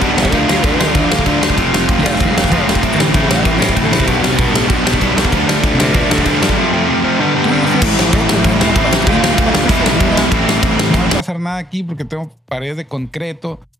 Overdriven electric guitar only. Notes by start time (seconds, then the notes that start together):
0.01 B2 G3 B3 D4
0.17 B2 G3 B3 D4
0.32 D3 A3 D4 F4
0.48 D3 A3 D4 F4
0.63 D3 A3 D4 F4
0.79 D3 A3 D4 F4
0.95 D3 A3 D4 F4
1.11 D3 A3 D4 F4
1.26 D3 A3 D4 F4
1.41 D3 A3 D4 F4
1.57 F3 A3 C4 F4
1.73 F3 A3 C4 F4
1.88 F3 A3 C4 F4
2.04 F3 A3 C4 F4
2.19 F3 A3 C4 F4
2.36 F3 A3 C4 F4
2.52 F3 A3 C4 F4
2.67 F3 A3 C4 F4
2.83 A2 E3 A3 C4 E4
2.99 A2 E3 A3 C4 E4
3.14 A2 E3 A3 C4 E4
3.30 A2 E3 A3 C4 E4
3.44 A2 E3 A3 C4 E4
3.60 A2 E3 A3 C4 E4
3.76 A2 E3 A3 C4 E4
3.92 A2 E3 A3 C4 E4
4.07 B2 G3 B3 D4
4.23 B2 G3 B3 D4
4.38 B2 G3 B3 D4
4.53 B2 G3 B3 D4
4.68 B2 G3 B3 D4
4.84 B2 G3 B3 D4
5.00 B2 G3 B3 D4
5.16 B2 G3 B3 D4
5.32 D3 F3 A3 D4
5.48 D3 F3 A3 D4
5.63 D3 F3 A3 D4
5.79 D3 F3 A3 D4
5.95 D3 F3 A3 D4
6.10 D3 F3 A3 D4
6.25 D3 F3 A3 D4
6.41 D3 F3 A3 D4
6.57 F2 C3 F3 A3 C4
6.73 F2 C3 F3 A3 C4
6.88 F2 C3 F3 A3 C4
7.03 F2 C3 F3 A3 C4
7.19 G2 D3 G3 B3 D4
7.35 G2 D3 G3 B3 D4
7.50 G2 D3 G3 B3 D4
7.65 G2 D3 G3 B3 D4
7.81 A2 E3 A3 C4 E4
8.59 A2 E3 A3 C4 E4
8.75 A2 E3 A3 C4 E4
9.06 D3 A3 D4 F4
9.68 E3 G#3 B3 E4
10.31 A2 E3 A3 C4 E4
11.10 A2 E3 A3 C4 E4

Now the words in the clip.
a ver qué veo, ¿no? Y así, o sea, en lugar de, de, de, de, tú dices, me voy a poner una, estoy en una parte segura, no va a pasar nada aquí porque tengo paredes de concreto.